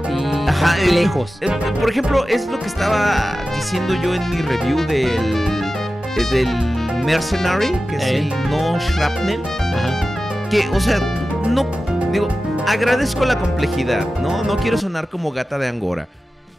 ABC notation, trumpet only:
X:1
M:4/4
L:1/16
Q:1/4=210
K:Eb
V:1 name="Trumpet"
z16 | z16 | z2 E2 F2 G2 A2 B2 d2 _c2 | c2 A2 E2 C2 D2 F2 G2 B2 |
A2 E2 z2 _c2 =c2 d2 e2 f2 | e2 A2 c2 e2 (3d2 B2 F2 D2 E2 | F2 B,2 E2 G2 A2 c2 z4 | z4 B2 G2 A2 c2 (3f2 a2 g2 |
f2 B2 e2 g2 a2 g2 f2 e2 | d2 F2 A2 d8- d z | z16 | z16 |
z16 |]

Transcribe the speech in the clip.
y Ajá, eh, complejos. eh, eh, por ejemplo, es lo que estaba diciendo yo en mi review del, eh, del Mercenary, que es el no shrapnel. Ajá. Que, o sea, no, digo, agradezco la complejidad, ¿no? No quiero sonar como gata de Angora.